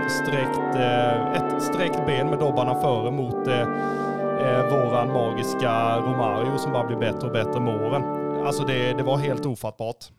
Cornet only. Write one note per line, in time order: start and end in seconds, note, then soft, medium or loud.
0.00 0.38 C5 medium
0.39 0.60 A#4 medium
0.61 2.78 A4 medium
3.27 4.14 G4 medium
4.18 5.06 D5 medium
5.08 6.46 C5 medium
6.44 6.90 A#4 medium
6.91 9.46 A4 medium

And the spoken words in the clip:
sträckt, eh, ett sträckt ben med dobbarna före mot eh, eh, våran magiska Romario som bara blir bättre och bättre med åren. Alltså det, det var helt ofattbart.